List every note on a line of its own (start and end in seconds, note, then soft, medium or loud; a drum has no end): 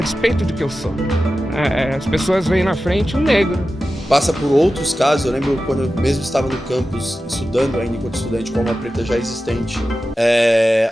0.00 3.77 D3 medium
0.00 0.12 A3 medium
0.00 3.77 D4 medium
0.00 0.12 E4 medium
0.00 3.77 E4 medium
0.00 3.77 A4 medium
0.00 0.12 D5 loud
0.00 snare loud
0.00 clap loud
0.00 closed hi-hat medium
0.00 shaker medium
0.17 closed hi-hat medium
0.17 shaker soft
0.29 0.47 E2 loud
0.29 0.68 A3 medium
0.29 0.68 E4 medium
0.29 0.68 D5 loud
0.29 kick medium
0.29 closed hi-hat medium
0.29 shaker medium
0.44 closed hi-hat medium
0.44 shaker soft
0.57 closed hi-hat loud
0.57 shaker medium
0.71 closed hi-hat medium
0.71 shaker medium
0.84 1.01 D2 medium
0.84 kick medium
0.84 closed hi-hat medium
0.98 1.12 A3 medium
0.98 1.12 E4 medium
0.98 1.13 B4 medium
0.98 closed hi-hat medium
0.98 shaker medium
1.11 1.28 E2 medium
1.11 snare medium
1.11 clap loud
1.11 closed hi-hat medium
1.11 shaker medium
1.25 1.47 A3 medium
1.25 1.47 E4 medium
1.25 1.47 D5 loud
1.25 closed hi-hat soft
1.25 shaker soft
1.38 1.55 C2 medium
1.38 closed hi-hat medium
1.52 closed hi-hat medium
1.52 shaker medium
1.65 1.82 D2 loud
1.65 1.88 A3 medium
1.65 1.88 E4 medium
1.65 1.88 D5 loud
1.65 kick loud
1.65 closed hi-hat loud
1.65 shaker medium
1.79 closed hi-hat medium
1.79 shaker soft
1.92 closed hi-hat medium
1.92 shaker medium
2.06 2.14 D2 loud
2.06 2.28 A3 medium
2.06 2.28 E4 medium
2.06 2.29 D5 loud
2.06 kick loud
2.06 closed hi-hat medium
2.06 shaker medium
2.19 snare loud
2.19 clap loud
2.19 closed hi-hat medium
2.19 shaker medium
2.33 closed hi-hat medium
2.33 shaker soft
2.46 2.63 E2 medium
2.46 2.84 A3 medium
2.46 2.84 E4 medium
2.46 2.84 B4 loud
2.46 kick medium
2.46 closed hi-hat medium
2.46 shaker medium
2.60 closed hi-hat medium
2.60 shaker medium
2.73 closed hi-hat loud
2.73 shaker medium
2.87 2.95 D2 medium
2.87 closed hi-hat medium
2.87 shaker soft
3.00 3.09 E2 medium
3.00 kick medium
3.00 closed hi-hat medium
3.14 3.22 D2 medium
3.14 3.28 A3 medium
3.14 3.29 E4 medium
3.14 3.29 D5 medium
3.14 closed hi-hat medium
3.14 shaker medium
3.27 3.36 D2 medium
3.27 snare medium
3.27 clap loud
3.27 closed hi-hat medium
3.27 shaker medium
3.41 3.64 A3 medium
3.41 3.64 E4 medium
3.41 3.64 D5 loud
3.41 closed hi-hat medium
3.41 shaker medium
3.54 3.71 D2 medium
3.54 kick loud
3.54 closed hi-hat medium
3.68 closed hi-hat medium
3.68 shaker medium
3.81 3.98 E1 loud
3.81 8.10 E3 medium
3.81 4.04 G3 medium
3.81 8.10 B3 medium
3.81 5.95 D4 medium
3.81 4.04 E4 medium
3.81 8.10 G4 medium
3.81 4.04 D5 medium
3.81 kick loud
3.81 closed hi-hat medium
3.81 crash medium
3.81 downlifter medium
3.95 closed hi-hat medium
4.08 closed hi-hat medium
4.22 4.30 E1 loud
4.22 4.52 G3 medium
4.22 4.52 E4 medium
4.22 4.52 D5 medium
4.22 kick medium
4.22 closed hi-hat medium
4.35 snare loud
4.35 clap loud
4.35 closed hi-hat medium
4.49 closed hi-hat medium
4.62 4.79 G1 loud
4.62 kick medium
4.62 closed hi-hat medium
4.76 4.99 G3 medium
4.76 4.99 E4 medium
4.76 4.99 B4 medium
4.76 closed hi-hat medium
4.89 closed hi-hat medium
5.03 closed hi-hat medium
5.16 5.33 E1 medium
5.16 5.39 G3 medium
5.16 5.39 E4 medium
5.16 5.39 D5 loud
5.16 kick medium
5.16 closed hi-hat medium
5.31 closed hi-hat medium
5.43 5.60 G1 loud
5.43 snare medium
5.43 clap loud
5.43 closed hi-hat medium
5.57 5.80 G3 medium
5.57 5.80 E4 medium
5.57 5.80 D5 loud
5.57 closed hi-hat soft
5.70 5.87 F#1 medium
5.70 closed hi-hat medium
5.85 closed hi-hat medium
5.97 6.14 E1 loud
5.97 6.20 G3 medium
5.97 6.20 E4 medium
5.97 8.12 E4 medium
5.97 6.20 D5 medium
5.97 closed hi-hat medium
6.12 closed hi-hat medium
6.24 closed hi-hat medium
6.38 6.47 E1 loud
6.38 6.68 G3 medium
6.38 6.68 E4 medium
6.38 6.69 D5 medium
6.38 kick medium
6.38 closed hi-hat medium
6.51 snare loud
6.51 clap loud
6.51 closed hi-hat medium
6.66 closed hi-hat medium
6.78 6.95 G1 loud
6.78 kick medium
6.78 closed hi-hat medium
6.93 7.15 G3 medium
6.93 7.15 E4 medium
6.93 7.15 D5 medium
6.93 closed hi-hat medium
7.06 closed hi-hat medium
7.20 closed hi-hat medium
7.32 7.49 E1 loud
7.32 7.55 G3 medium
7.32 7.55 E4 medium
7.32 7.55 D5 loud
7.32 kick medium
7.32 closed hi-hat medium
7.47 closed hi-hat soft
7.59 7.76 G1 medium
7.59 snare medium
7.59 clap loud
7.59 closed hi-hat medium
7.74 7.96 G3 medium
7.74 7.96 E4 medium
7.74 7.96 D5 loud
7.74 closed hi-hat soft
7.86 8.03 G1 medium
7.86 closed hi-hat medium
8.01 closed hi-hat medium
8.13 8.30 A1 loud
8.13 8.36 A3 medium
8.13 10.14 A3 medium
8.13 10.14 C4 medium
8.13 10.14 G4 medium
8.13 8.36 G4 medium
8.13 8.36 C5 loud
8.13 kick loud
8.13 closed hi-hat loud
8.28 closed hi-hat medium
8.41 closed hi-hat medium
8.55 8.63 A1 loud
8.55 8.85 A3 medium
8.55 8.85 G4 medium
8.55 8.85 A4 loud
8.55 kick medium
8.55 closed hi-hat medium
8.68 snare loud
8.68 clap loud
8.68 closed hi-hat medium
8.82 closed hi-hat medium
8.95 9.11 B1 loud
8.95 kick medium
8.95 closed hi-hat medium
9.09 9.31 A3 medium
9.09 9.31 G4 medium
9.09 9.31 C5 loud
9.09 closed hi-hat medium
9.22 closed hi-hat medium
9.36 closed hi-hat medium
9.48 9.65 A1 medium
9.48 9.71 A3 medium
9.48 9.71 G4 medium
9.48 9.72 C5 loud
9.48 kick medium
9.48 closed hi-hat medium
9.63 closed hi-hat soft
9.75 9.92 B1 medium
9.75 snare medium
9.75 clap loud
9.75 closed hi-hat medium
9.90 10.12 A3 medium
9.90 10.12 G4 medium
9.90 10.12 C5 loud
9.90 closed hi-hat soft
10.03 10.14 G1 medium
10.03 closed hi-hat medium